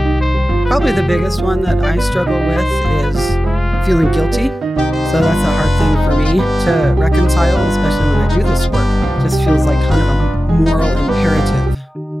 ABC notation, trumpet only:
X:1
M:4/4
L:1/8
Q:1/4=204
K:Cm
V:1 name="Trumpet"
G c3 =B G2 A- | A z3 d =B2 G- | G c3 =B G2 F- | F3 G4 z |
z8 | z8 | z8 | z8 |
z8 | z8 |]